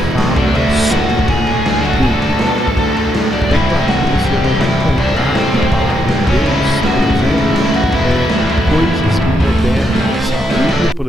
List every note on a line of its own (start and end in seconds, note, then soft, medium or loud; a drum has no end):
0.00 0.15 E2 medium
0.00 0.16 B2 medium
0.00 0.16 E3 medium
0.00 0.34 E3 loud
0.00 0.35 G#3 loud
0.00 0.35 B3 loud
0.00 0.36 E4 loud
0.16 0.33 B1 medium
0.16 0.34 E2 medium
0.16 0.33 B2 medium
0.16 0.35 E3 medium
0.16 snare loud
0.16 crash loud
0.34 0.51 D2 medium
0.34 0.89 D3 loud
0.34 0.91 A3 medium
0.34 0.92 D4 medium
0.34 0.54 D4 medium
0.34 0.54 D5 medium
0.34 kick loud
0.34 crash medium
0.38 1.83 F#4 loud
0.55 0.84 D2 loud
0.55 0.90 E4 medium
0.55 0.91 E5 loud
0.55 crash medium
0.73 crash medium
0.90 1.06 D2 loud
0.90 1.45 D3 medium
0.90 1.46 A3 medium
0.90 1.44 D4 loud
0.90 1.27 F#4 medium
0.90 1.26 F#5 loud
0.90 snare loud
0.90 crash medium
1.09 1.24 A2 medium
1.09 crash medium
1.19 kick medium
1.28 1.43 D2 loud
1.28 1.81 G#4 medium
1.28 1.86 G#5 loud
1.28 kick loud
1.28 crash medium
1.46 1.62 A2 medium
1.46 1.81 D3 medium
1.46 1.82 A3 medium
1.46 1.82 D4 medium
1.46 crash medium
1.65 1.94 D2 medium
1.65 snare loud
1.65 crash loud
1.82 2.37 D3 medium
1.82 2.38 A3 medium
1.82 2.39 D4 loud
1.82 2.01 F#4 medium
1.82 3.31 F#4 loud
1.82 2.01 F#5 medium
1.82 crash medium
1.93 kick loud
2.03 2.32 D2 medium
2.03 3.10 A4 medium
2.03 3.10 A5 loud
2.03 kick medium
2.03 crash medium
2.22 crash medium
2.38 2.68 B2 loud
2.38 2.93 D3 medium
2.38 2.94 A3 medium
2.38 2.92 D4 loud
2.38 snare loud
2.38 crash medium
2.58 crash medium
2.68 kick medium
2.77 3.06 D2 loud
2.77 kick medium
2.77 crash medium
2.94 3.31 D3 medium
2.94 3.31 A3 medium
2.94 3.30 D4 medium
2.94 crash medium
3.14 3.29 A2 medium
3.14 snare loud
3.14 crash medium
3.33 3.53 D2 medium
3.33 3.44 D4 medium
3.33 3.43 D5 medium
3.33 crash medium
3.42 3.53 D5 medium
3.42 kick loud
3.49 3.80 C2 loud
3.49 4.06 C3 medium
3.49 4.96 E3 loud
3.49 4.05 G3 medium
3.49 4.04 C4 loud
3.49 4.99 E4 loud
3.49 3.86 E4 medium
3.49 3.90 E5 loud
3.49 kick medium
3.49 crash medium
3.70 crash medium
3.88 4.02 C2 loud
3.88 4.22 F#4 medium
3.88 4.23 F#5 loud
3.88 snare loud
3.88 crash medium
4.04 4.21 G2 medium
4.04 4.58 C3 medium
4.04 4.60 G3 medium
4.04 4.59 C4 medium
4.04 crash medium
4.16 kick medium
4.25 4.40 C2 loud
4.25 4.59 G4 medium
4.25 4.59 G5 loud
4.25 kick medium
4.25 crash medium
4.43 4.57 G2 medium
4.43 crash medium
4.60 4.90 C2 medium
4.60 4.95 C3 medium
4.60 4.96 G3 medium
4.60 4.97 C4 medium
4.60 4.95 E4 medium
4.60 4.96 E5 medium
4.60 snare loud
4.60 crash loud
4.80 crash medium
4.89 kick medium
4.96 5.27 C2 loud
4.96 5.51 C3 medium
4.96 6.25 E3 medium
4.96 5.51 G3 loud
4.96 5.49 C4 loud
4.96 5.15 D4 medium
4.96 6.28 E4 loud
4.96 5.18 D5 medium
4.96 kick medium
4.96 crash medium
5.16 5.87 C4 medium
5.16 crash medium
5.21 5.88 C5 medium
5.34 5.63 A2 medium
5.34 snare loud
5.34 crash medium
5.50 6.05 C3 medium
5.50 6.06 G3 medium
5.50 6.06 C4 medium
5.50 crash medium
5.63 kick medium
5.72 6.01 C2 medium
5.72 kick medium
5.72 crash medium
5.90 crash medium
6.06 6.23 G2 medium
6.06 6.24 C3 medium
6.06 6.25 G3 medium
6.06 6.26 C4 loud
6.06 snare loud
6.06 crash medium
6.24 6.42 C#2 loud
6.24 6.78 A2 medium
6.24 7.73 C#3 medium
6.24 6.80 E3 medium
6.24 6.80 A3 loud
6.24 7.73 C#4 loud
6.24 6.45 C#4 medium
6.24 7.93 E4 loud
6.24 kick loud
6.24 crash loud
6.30 6.48 C#5 medium
6.45 6.74 C#2 loud
6.45 6.80 E4 medium
6.45 6.85 E5 loud
6.45 crash medium
6.65 crash medium
6.79 6.96 C#2 medium
6.79 7.35 A2 medium
6.79 7.37 E3 medium
6.79 7.35 A3 medium
6.79 crash medium
6.84 7.18 F#4 medium
6.84 7.22 F#5 loud
6.84 snare loud
7.00 7.15 G#2 medium
7.00 crash medium
7.10 kick medium
7.19 7.34 C#2 loud
7.19 7.72 E4 medium
7.19 7.75 E5 loud
7.19 kick medium
7.19 crash medium
7.37 7.52 G#2 medium
7.37 7.74 A2 medium
7.37 7.93 E3 medium
7.37 7.73 A3 medium
7.37 crash medium
7.55 7.95 C#2 medium
7.55 snare loud
7.55 crash loud
7.74 7.92 F#4 medium
7.74 7.94 F#5 medium
7.74 crash medium
7.84 kick loud
7.91 8.22 E1 loud
7.91 8.46 E2 medium
7.91 8.46 B2 loud
7.91 8.45 E3 loud
7.91 9.39 G#3 loud
7.91 9.39 B3 loud
7.91 9.40 E4 loud
7.91 9.18 E4 medium
7.91 9.22 E5 loud
7.91 kick medium
7.91 crash medium
8.11 crash medium
8.29 8.59 D2 medium
8.29 snare loud
8.29 crash medium
8.46 9.00 E2 medium
8.46 9.02 B2 medium
8.46 9.02 E3 medium
8.46 crash medium
8.58 kick medium
8.67 8.96 E1 loud
8.67 kick medium
8.67 snare medium
9.02 9.18 B1 medium
9.02 9.38 E2 medium
9.02 9.38 B2 medium
9.02 9.38 E3 loud
9.02 mid tom loud
9.21 9.36 E1 loud
9.21 floor tom loud
9.38 9.53 A1 medium
9.38 9.54 A2 medium
9.38 9.54 E3 medium
9.38 9.54 A3 loud
9.38 9.58 A3 medium
9.38 9.55 C#4 loud
9.38 9.55 E4 loud
9.38 kick loud
9.38 open hi-hat medium
9.43 9.60 A4 medium
9.58 9.71 A1 medium
9.58 10.11 A3 medium
9.58 10.17 A4 medium
9.58 open hi-hat medium
9.76 9.96 B1 medium
9.76 snare loud
9.76 open hi-hat medium
9.93 10.08 C2 medium
9.93 10.09 C3 medium
9.93 10.09 G3 loud
9.93 10.10 C4 loud
9.93 10.10 E4 loud
9.93 open hi-hat medium
10.12 10.26 C2 medium
10.12 10.30 C4 medium
10.12 10.34 C5 medium
10.12 open hi-hat medium
10.32 10.44 C2 medium
10.32 10.50 E4 medium
10.32 10.50 E5 medium
10.32 open hi-hat medium
10.49 10.65 C3 loud
10.49 10.70 C3 medium
10.49 10.65 G3 medium
10.49 10.66 C4 loud
10.49 10.66 E4 medium
10.49 10.69 E4 medium
10.49 10.71 E5 medium
10.49 snare loud
10.49 open hi-hat medium
10.67 10.81 D2 medium
10.67 10.83 D3 medium
10.67 10.85 F#3 medium
10.67 10.84 A3 loud
10.67 10.84 D4 medium
10.67 10.87 D4 medium
10.67 10.89 D5 medium
10.67 crash loud
10.88 10.92 D2 medium